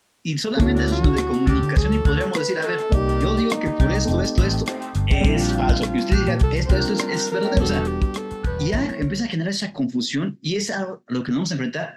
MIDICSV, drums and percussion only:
0, 0, Header, 1, 2, 480
1, 0, Start_track
1, 0, Tempo, 581395
1, 492, Time_signature, 4, 2, 24, 8
1, 9744, End_track
2, 0, Start_track
2, 0, Title_t, "Drums"
2, 493, Note_on_c, 9, 36, 86
2, 496, Note_on_c, 9, 42, 70
2, 576, Note_off_c, 9, 36, 0
2, 578, Note_off_c, 9, 42, 0
2, 633, Note_on_c, 9, 42, 46
2, 715, Note_off_c, 9, 42, 0
2, 725, Note_on_c, 9, 42, 66
2, 808, Note_off_c, 9, 42, 0
2, 861, Note_on_c, 9, 36, 80
2, 863, Note_on_c, 9, 42, 43
2, 944, Note_off_c, 9, 36, 0
2, 946, Note_off_c, 9, 42, 0
2, 963, Note_on_c, 9, 42, 81
2, 978, Note_on_c, 9, 37, 87
2, 1045, Note_off_c, 9, 42, 0
2, 1060, Note_off_c, 9, 37, 0
2, 1103, Note_on_c, 9, 42, 44
2, 1185, Note_off_c, 9, 42, 0
2, 1216, Note_on_c, 9, 36, 63
2, 1216, Note_on_c, 9, 42, 56
2, 1222, Note_on_c, 9, 37, 32
2, 1298, Note_off_c, 9, 36, 0
2, 1298, Note_off_c, 9, 42, 0
2, 1305, Note_off_c, 9, 37, 0
2, 1345, Note_on_c, 9, 42, 41
2, 1428, Note_off_c, 9, 42, 0
2, 1451, Note_on_c, 9, 42, 70
2, 1459, Note_on_c, 9, 36, 85
2, 1534, Note_off_c, 9, 42, 0
2, 1541, Note_off_c, 9, 36, 0
2, 1586, Note_on_c, 9, 42, 50
2, 1669, Note_off_c, 9, 42, 0
2, 1694, Note_on_c, 9, 36, 82
2, 1694, Note_on_c, 9, 42, 58
2, 1776, Note_off_c, 9, 42, 0
2, 1777, Note_off_c, 9, 36, 0
2, 1822, Note_on_c, 9, 42, 47
2, 1904, Note_off_c, 9, 42, 0
2, 1927, Note_on_c, 9, 42, 79
2, 1940, Note_on_c, 9, 37, 95
2, 2010, Note_off_c, 9, 42, 0
2, 2023, Note_off_c, 9, 37, 0
2, 2056, Note_on_c, 9, 42, 47
2, 2138, Note_off_c, 9, 42, 0
2, 2165, Note_on_c, 9, 42, 81
2, 2248, Note_off_c, 9, 42, 0
2, 2299, Note_on_c, 9, 42, 41
2, 2312, Note_on_c, 9, 37, 27
2, 2381, Note_off_c, 9, 42, 0
2, 2394, Note_off_c, 9, 37, 0
2, 2413, Note_on_c, 9, 36, 89
2, 2413, Note_on_c, 9, 42, 83
2, 2496, Note_off_c, 9, 36, 0
2, 2496, Note_off_c, 9, 42, 0
2, 2552, Note_on_c, 9, 42, 47
2, 2635, Note_off_c, 9, 42, 0
2, 2646, Note_on_c, 9, 42, 70
2, 2729, Note_off_c, 9, 42, 0
2, 2783, Note_on_c, 9, 42, 43
2, 2865, Note_off_c, 9, 42, 0
2, 2889, Note_on_c, 9, 42, 94
2, 2905, Note_on_c, 9, 37, 100
2, 2972, Note_off_c, 9, 42, 0
2, 2987, Note_off_c, 9, 37, 0
2, 3020, Note_on_c, 9, 42, 42
2, 3103, Note_off_c, 9, 42, 0
2, 3136, Note_on_c, 9, 36, 69
2, 3136, Note_on_c, 9, 42, 57
2, 3218, Note_off_c, 9, 36, 0
2, 3218, Note_off_c, 9, 42, 0
2, 3262, Note_on_c, 9, 42, 40
2, 3345, Note_off_c, 9, 42, 0
2, 3366, Note_on_c, 9, 42, 65
2, 3449, Note_off_c, 9, 42, 0
2, 3507, Note_on_c, 9, 42, 45
2, 3589, Note_off_c, 9, 42, 0
2, 3613, Note_on_c, 9, 42, 65
2, 3614, Note_on_c, 9, 36, 75
2, 3696, Note_off_c, 9, 42, 0
2, 3697, Note_off_c, 9, 36, 0
2, 3743, Note_on_c, 9, 42, 45
2, 3826, Note_off_c, 9, 42, 0
2, 3848, Note_on_c, 9, 42, 74
2, 3861, Note_on_c, 9, 37, 98
2, 3931, Note_off_c, 9, 42, 0
2, 3944, Note_off_c, 9, 37, 0
2, 3978, Note_on_c, 9, 42, 52
2, 4061, Note_off_c, 9, 42, 0
2, 4084, Note_on_c, 9, 42, 71
2, 4166, Note_off_c, 9, 42, 0
2, 4216, Note_on_c, 9, 42, 44
2, 4220, Note_on_c, 9, 36, 74
2, 4229, Note_on_c, 9, 37, 29
2, 4298, Note_off_c, 9, 42, 0
2, 4303, Note_off_c, 9, 36, 0
2, 4312, Note_off_c, 9, 37, 0
2, 4329, Note_on_c, 9, 42, 78
2, 4331, Note_on_c, 9, 36, 102
2, 4412, Note_off_c, 9, 42, 0
2, 4413, Note_off_c, 9, 36, 0
2, 4469, Note_on_c, 9, 42, 50
2, 4552, Note_off_c, 9, 42, 0
2, 4565, Note_on_c, 9, 42, 64
2, 4648, Note_off_c, 9, 42, 0
2, 4699, Note_on_c, 9, 36, 80
2, 4699, Note_on_c, 9, 42, 48
2, 4782, Note_off_c, 9, 36, 0
2, 4782, Note_off_c, 9, 42, 0
2, 4801, Note_on_c, 9, 42, 81
2, 4817, Note_on_c, 9, 37, 86
2, 4884, Note_off_c, 9, 42, 0
2, 4899, Note_off_c, 9, 37, 0
2, 4939, Note_on_c, 9, 42, 43
2, 5022, Note_off_c, 9, 42, 0
2, 5049, Note_on_c, 9, 42, 62
2, 5052, Note_on_c, 9, 36, 70
2, 5056, Note_on_c, 9, 37, 33
2, 5132, Note_off_c, 9, 42, 0
2, 5134, Note_off_c, 9, 36, 0
2, 5138, Note_off_c, 9, 37, 0
2, 5172, Note_on_c, 9, 42, 40
2, 5255, Note_off_c, 9, 42, 0
2, 5280, Note_on_c, 9, 42, 67
2, 5293, Note_on_c, 9, 36, 75
2, 5362, Note_off_c, 9, 42, 0
2, 5376, Note_off_c, 9, 36, 0
2, 5420, Note_on_c, 9, 42, 47
2, 5503, Note_off_c, 9, 42, 0
2, 5526, Note_on_c, 9, 42, 67
2, 5530, Note_on_c, 9, 36, 79
2, 5609, Note_off_c, 9, 42, 0
2, 5612, Note_off_c, 9, 36, 0
2, 5655, Note_on_c, 9, 42, 45
2, 5738, Note_off_c, 9, 42, 0
2, 5763, Note_on_c, 9, 42, 81
2, 5776, Note_on_c, 9, 37, 102
2, 5846, Note_off_c, 9, 42, 0
2, 5859, Note_off_c, 9, 37, 0
2, 5893, Note_on_c, 9, 42, 52
2, 5976, Note_off_c, 9, 42, 0
2, 6000, Note_on_c, 9, 42, 70
2, 6083, Note_off_c, 9, 42, 0
2, 6131, Note_on_c, 9, 42, 41
2, 6214, Note_off_c, 9, 42, 0
2, 6249, Note_on_c, 9, 36, 89
2, 6250, Note_on_c, 9, 42, 80
2, 6332, Note_off_c, 9, 36, 0
2, 6333, Note_off_c, 9, 42, 0
2, 6385, Note_on_c, 9, 42, 51
2, 6467, Note_off_c, 9, 42, 0
2, 6481, Note_on_c, 9, 42, 61
2, 6564, Note_off_c, 9, 42, 0
2, 6618, Note_on_c, 9, 36, 77
2, 6620, Note_on_c, 9, 42, 43
2, 6700, Note_off_c, 9, 36, 0
2, 6703, Note_off_c, 9, 42, 0
2, 6721, Note_on_c, 9, 42, 98
2, 6737, Note_on_c, 9, 37, 85
2, 6804, Note_off_c, 9, 42, 0
2, 6819, Note_off_c, 9, 37, 0
2, 6859, Note_on_c, 9, 42, 52
2, 6941, Note_off_c, 9, 42, 0
2, 6971, Note_on_c, 9, 42, 55
2, 6972, Note_on_c, 9, 36, 77
2, 7054, Note_off_c, 9, 36, 0
2, 7054, Note_off_c, 9, 42, 0
2, 7096, Note_on_c, 9, 42, 39
2, 7179, Note_off_c, 9, 42, 0
2, 7204, Note_on_c, 9, 42, 80
2, 7214, Note_on_c, 9, 36, 82
2, 7286, Note_off_c, 9, 42, 0
2, 7296, Note_off_c, 9, 36, 0
2, 7341, Note_on_c, 9, 42, 48
2, 7423, Note_off_c, 9, 42, 0
2, 7447, Note_on_c, 9, 42, 64
2, 7449, Note_on_c, 9, 36, 80
2, 7530, Note_off_c, 9, 42, 0
2, 7532, Note_off_c, 9, 36, 0
2, 7576, Note_on_c, 9, 42, 47
2, 7658, Note_off_c, 9, 42, 0
2, 7683, Note_on_c, 9, 42, 83
2, 7696, Note_on_c, 9, 37, 107
2, 7765, Note_off_c, 9, 42, 0
2, 7778, Note_off_c, 9, 37, 0
2, 7813, Note_on_c, 9, 42, 51
2, 7895, Note_off_c, 9, 42, 0
2, 7915, Note_on_c, 9, 46, 74
2, 7998, Note_off_c, 9, 46, 0
2, 8046, Note_on_c, 9, 42, 47
2, 8055, Note_on_c, 9, 36, 69
2, 8060, Note_on_c, 9, 37, 28
2, 8129, Note_off_c, 9, 42, 0
2, 8137, Note_off_c, 9, 36, 0
2, 8142, Note_off_c, 9, 37, 0
2, 9744, End_track
0, 0, End_of_file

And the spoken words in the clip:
y solamente eso, sino de comunicación y podríamos decir, a ver, yo digo que por esto, esto, esto es falso. Y usted dirá, esto, esto es, es verdadero. O sea, ya empieza a generar esa confusión y es a lo que nos vamos a enfrentar